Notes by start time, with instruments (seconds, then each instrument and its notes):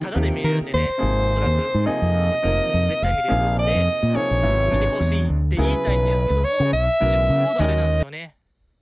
0.14 fretless electric bass D#2, grand piano C3 F3 A#3 D#4 G4
0.44 fretless electric bass D#3, soprano saxophone A#4
0.61 muted fretless electric bass stroke
0.74 fretless electric bass D#2, soprano saxophone C5
0.89 muted fretless electric bass stroke
0.98 grand piano C3 F3 A#3 D#4 G#4
1.02 fretless electric bass G#1
1.46 fretless electric bass D#2
1.74 fretless electric bass G#2
1.86 grand piano C3 F3 A#3 D#4 G#4, soprano saxophone D#5, muted fretless electric bass stroke
2.02 fretless electric bass F2
2.42 fretless electric bass F1, grand piano C3 F3 A#3 D#4 A#4
2.74 fretless electric bass F2
2.89 muted fretless electric bass stroke
3.02 fretless electric bass F1, soprano saxophone F5
3.28 fretless electric bass A#1, grand piano C3 F3 A#3 D#4 G#4
3.59 soprano saxophone D#5
3.75 fretless electric bass F2
4.03 fretless electric bass A#2
4.13 grand piano C3 F3 A#3 D#4 G#4, soprano saxophone C#5, muted fretless electric bass stroke
4.31 fretless electric bass A#1
4.42 fretless electric bass G#1, grand piano C3 F#3 G#3 B3 E4
4.70 fretless electric bass G#1, grand piano C3 F#3 G#3 B3 D4
5.00 fretless electric bass E2
5.30 fretless electric bass D2
5.57 fretless electric bass C#2, grand piano C#3 F#3 B3 E4 G#4, soprano saxophone B4
5.87 fretless electric bass B1
6.30 fretless electric bass C#2
6.44 soprano saxophone C#5
6.60 fretless electric bass C#3
6.72 fretless electric bass B1, soprano saxophone E5
7.00 fretless electric bass B1, grand piano C#3 F#3 B3 E4 A#4
7.29 fretless electric bass C#3
7.59 fretless electric bass D#2, grand piano D#3 G#3 C#4 F#4 A#4, soprano saxophone D#5